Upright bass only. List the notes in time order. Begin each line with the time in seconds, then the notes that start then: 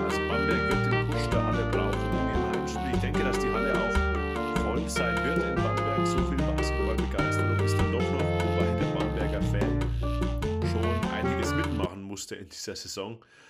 Already playing: D#2
0.71 A#1
1.32 A1
2.33 D2
2.93 G1
3.95 D2
4.56 C#2
5.57 G#1
6.17 C2
7.18 G2
7.79 F2
8.79 C2
9.41 A#1
10.42 F2
11.03 E2